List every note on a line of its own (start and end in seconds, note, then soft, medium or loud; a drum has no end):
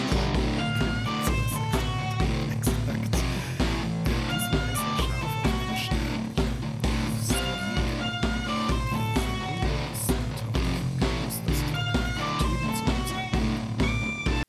0.00 0.12 C3 loud
0.00 0.13 G3 loud
0.00 0.13 C4 loud
0.12 0.36 G2 loud
0.12 0.36 D3 loud
0.12 0.36 G3 loud
0.12 kick loud
0.12 ride medium
0.35 0.58 D2 medium
0.35 0.58 A2 medium
0.35 kick loud
0.35 open hi-hat medium
0.39 0.59 D3 medium
0.59 0.80 D2 medium
0.59 0.80 A2 medium
0.59 1.04 F5 loud
0.80 1.04 D2 medium
0.80 1.04 A2 medium
0.80 kick medium
0.80 snare loud
0.80 open hi-hat medium
1.06 1.27 D2 medium
1.06 1.27 A2 medium
1.06 1.28 D3 loud
1.06 1.28 D5 medium
1.27 1.49 D2 medium
1.27 1.49 A2 medium
1.27 1.51 C5 medium
1.27 kick loud
1.27 open hi-hat medium
1.52 1.72 D2 medium
1.52 1.73 A2 medium
1.52 1.76 A4 medium
1.73 1.96 D2 medium
1.73 1.96 A2 medium
1.73 kick loud
1.73 snare loud
1.73 open hi-hat medium
1.77 2.21 F#4 medium
1.98 2.19 D2 medium
1.98 2.19 A2 medium
2.20 2.42 D2 medium
2.20 2.43 A2 medium
2.20 2.43 D3 medium
2.20 kick loud
2.20 open hi-hat soft
2.46 2.66 D2 medium
2.46 2.66 A2 medium
2.66 2.88 D2 medium
2.66 2.88 A2 medium
2.66 kick loud
2.66 snare loud
2.66 open hi-hat medium
2.90 3.11 D2 medium
2.90 3.11 A2 medium
3.13 3.35 F2 medium
3.13 3.36 C3 medium
3.13 3.36 F3 loud
3.13 kick loud
3.13 open hi-hat medium
3.37 3.58 F2 medium
3.37 3.58 C3 medium
3.60 3.82 A2 medium
3.60 3.81 E3 loud
3.60 3.82 A3 loud
3.60 kick loud
3.60 snare loud
3.60 open hi-hat medium
3.83 4.04 A2 medium
3.83 4.04 E3 medium
4.06 4.28 D2 medium
4.06 4.29 A2 medium
4.06 4.30 D3 medium
4.06 kick loud
4.06 open hi-hat medium
4.29 4.51 D2 medium
4.29 4.51 A2 medium
4.29 4.74 F5 medium
4.53 4.74 D2 medium
4.53 4.74 A2 medium
4.53 kick loud
4.53 snare medium
4.53 open hi-hat soft
4.76 4.98 D2 medium
4.76 4.99 A2 medium
4.76 4.99 D3 loud
4.76 4.98 D5 medium
4.99 5.20 D2 medium
4.99 5.20 A2 loud
4.99 5.22 C5 medium
4.99 kick loud
4.99 open hi-hat medium
5.21 5.43 D2 medium
5.21 5.43 A2 medium
5.21 5.45 A4 medium
5.44 5.65 D2 medium
5.44 5.66 A2 medium
5.44 5.89 F#4 loud
5.44 kick loud
5.44 snare loud
5.44 open hi-hat medium
5.68 5.89 D2 medium
5.68 5.90 A2 medium
5.91 6.13 D2 medium
5.91 6.14 A2 medium
5.91 6.14 D3 loud
5.91 kick medium
5.91 open hi-hat medium
6.15 6.36 D2 medium
6.15 6.36 A2 medium
6.37 6.59 D2 medium
6.37 6.60 A2 loud
6.37 kick loud
6.37 snare loud
6.37 open hi-hat medium
6.62 6.82 D2 medium
6.62 6.82 A2 medium
6.83 7.05 D2 medium
6.83 7.06 A2 medium
6.83 7.06 D3 loud
6.83 kick loud
6.83 open hi-hat medium
7.07 7.28 D2 medium
7.07 7.28 A2 medium
7.29 7.52 C3 loud
7.29 7.52 G3 loud
7.29 7.53 C4 loud
7.29 kick loud
7.29 snare loud
7.29 open hi-hat medium
7.33 7.77 F5 loud
7.55 7.75 C3 medium
7.55 7.75 G3 medium
7.76 7.98 D2 medium
7.76 7.99 A2 medium
7.76 7.99 D3 medium
7.76 kick medium
7.76 open hi-hat medium
7.99 8.21 D2 medium
7.99 8.21 A2 medium
7.99 8.46 F5 medium
8.22 8.44 D2 medium
8.22 8.45 A2 medium
8.22 kick loud
8.22 snare loud
8.22 open hi-hat medium
8.46 8.68 D2 medium
8.46 8.69 A2 loud
8.46 8.69 D3 loud
8.46 8.70 D5 medium
8.68 8.90 D2 medium
8.68 8.91 A2 medium
8.68 8.93 C5 medium
8.68 kick loud
8.68 open hi-hat medium
8.92 9.13 D2 medium
8.92 9.14 A2 medium
8.92 9.17 A4 medium
9.15 9.37 D2 medium
9.15 9.37 A2 medium
9.15 9.62 F#4 loud
9.15 kick loud
9.15 snare loud
9.15 open hi-hat medium
9.40 9.61 D2 medium
9.40 9.61 A2 medium
9.62 9.85 D2 medium
9.62 9.85 A2 medium
9.62 9.86 D3 loud
9.62 kick medium
9.62 open hi-hat medium
9.88 10.08 D2 medium
9.88 10.08 A2 medium
10.09 10.30 D2 medium
10.09 10.30 A2 medium
10.09 kick loud
10.09 snare loud
10.09 open hi-hat soft
10.31 10.53 D2 medium
10.31 10.53 A2 medium
10.54 10.76 F2 medium
10.54 10.76 C3 medium
10.54 10.78 F3 medium
10.54 kick loud
10.54 open hi-hat medium
10.77 10.99 F2 medium
10.77 10.99 C3 medium
11.01 11.23 A2 medium
11.01 11.23 E3 loud
11.01 11.24 A3 loud
11.01 kick loud
11.01 snare loud
11.01 open hi-hat medium
11.24 11.45 A2 medium
11.24 11.45 E3 medium
11.48 11.69 D2 medium
11.48 11.69 A2 medium
11.48 11.70 D3 medium
11.48 kick loud
11.48 open hi-hat medium
11.70 11.91 D2 medium
11.70 11.92 A2 medium
11.74 12.18 F5 medium
11.94 12.15 D2 medium
11.94 12.16 A2 loud
11.94 kick loud
11.94 snare loud
11.94 open hi-hat medium
12.16 12.39 D2 medium
12.16 12.39 A2 medium
12.16 12.40 D3 loud
12.21 12.42 D5 loud
12.41 12.62 D2 medium
12.41 12.62 A2 medium
12.41 12.65 C5 medium
12.41 kick loud
12.41 open hi-hat medium
12.63 12.84 D2 medium
12.63 12.85 A2 medium
12.69 12.89 A4 medium
12.85 13.07 D2 medium
12.85 13.08 A2 medium
12.85 kick loud
12.85 snare loud
12.85 open hi-hat medium
12.90 13.33 F#4 loud
13.10 13.31 D2 medium
13.10 13.31 A2 medium
13.33 13.54 D2 medium
13.33 13.55 A2 medium
13.33 13.56 D3 medium
13.33 kick loud
13.33 open hi-hat medium
13.56 13.77 D2 medium
13.56 13.77 A2 medium
13.78 14.00 D2 medium
13.78 14.00 A2 medium
13.78 kick loud
13.78 snare loud
13.78 open hi-hat medium
13.83 14.27 D6 medium
14.01 14.23 D2 medium
14.01 14.24 A2 medium
14.25 14.43 D2 medium
14.25 14.43 A2 medium
14.25 14.43 D3 loud
14.25 14.43 A5 loud
14.25 kick loud
14.25 open hi-hat medium